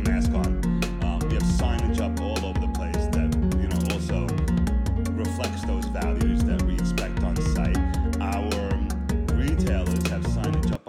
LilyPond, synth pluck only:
\new Staff \with { instrumentName = "Synth pluck" } { \time 4/4 \key ees \dorian \tempo 4 = 156 f4 des'8 bes8 f8 bes8 ges8 bes8 | ges4 des'8 bes8 ges8 bes8 ges8 bes8 | ees4 des'8 bes8 ees8 bes8 ges8 bes8 | aes4 des'8 bes8 aes8 bes8 aes8 bes8 |
f4 des'8 bes8 f8 bes8 ges8 bes8 | ges4 des'8 bes8 ges8 bes8 ges8 bes8 | ees4 des'8 bes8 ees8 bes8 ges8 bes8 | }